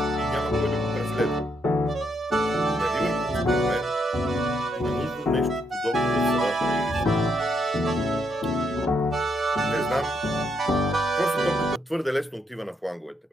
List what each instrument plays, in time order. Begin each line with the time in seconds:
Already playing: grand piano D2 D3 F#3 A3 D4 A4, bandoneon A4 D5 F#5
0.17 bandoneon A4 E5
0.49 grand piano A1 A2 F#3 A3 D4 A4, bandoneon F#4 A4 D5
1.19 grand piano D2 D3 F#3 A3 D4 A4
1.64 grand piano D2 D3 E3 A3 D4 A4
1.87 bandoneon D5
1.94 bandoneon C#5
2.00 bandoneon D5
2.31 grand piano A1 A2 E3 A3 D4 A4, bandoneon A4 D5 F#5
2.54 grand piano D2 D3 E3 A3 D4 A4
2.66 bandoneon G5
2.78 bandoneon D5 E5 A5
3.00 grand piano A1 A2 E3 A3 D4 A4
3.28 grand piano G#1
3.34 grand piano A1, bandoneon G5
3.39 grand piano A#1
3.45 grand piano B1 B2 D3 F#3 B3 F#4, bandoneon B4 D5 F#5
3.82 bandoneon B4 E5
4.13 grand piano F#1 F#2 D3 F#3 B3 F#4
4.26 bandoneon F#4 B4 D5
4.35 grand piano B1 B2 D3 F#3 B3 F#4
4.72 bandoneon C#5
4.80 grand piano F#1 F#2 D3 F#3 B3 F#4, bandoneon F#4 B4 D5
5.26 grand piano B1 B2 D3 G#3 B3 E4
5.50 bandoneon E5
5.71 bandoneon F#5
5.93 grand piano B1 B2 D3 G#3 B3 E4, bandoneon D5 E5 G#5
6.15 grand piano B1 B2 D3 G#3 B3 E4
6.27 bandoneon A5
6.38 bandoneon D5 G#5 B5
6.61 grand piano B1 B2 D3 G#3 B3 E4
6.89 grand piano F#1
6.94 grand piano G1, bandoneon A5
7.00 grand piano G#1
7.05 grand piano A1 A2 D3 E3 A3 E4, bandoneon D5 E5 G5
7.39 bandoneon A4 D5 F#5
7.74 grand piano E1 E2 D3 E3 A3 E4
7.85 bandoneon A4 C#5 E5
7.97 grand piano A1 A2 C#3 E3 A3 E4
8.30 bandoneon D5
8.42 grand piano E1 E2 C#3 E3 A3 E4, bandoneon A4 C#5 E5
8.71 grand piano B1
8.76 grand piano C2
8.82 grand piano C#2
8.87 grand piano D2 D3 F#3 A3 F#4
9.12 bandoneon A4 D5 F#5
9.55 grand piano A1 A2 D3 F#3 A3 F#4, bandoneon D5 F#5 A5
9.78 grand piano D2 D3 F#3 A3 F#4
9.91 bandoneon B5
10.02 bandoneon F#5 A5 C#6
10.23 grand piano A1 A2 D3 F#3 A3 F#4
10.59 bandoneon D5 G5 B5
10.68 grand piano G1 G2 D3 G3 B3 G4
10.93 bandoneon B4 D5 G5
11.36 grand piano D2 D3 G3 B3 G4, bandoneon D5 G5 B5
11.58 grand piano G1 G2 D3 G3 B3 G4
11.72 bandoneon C#6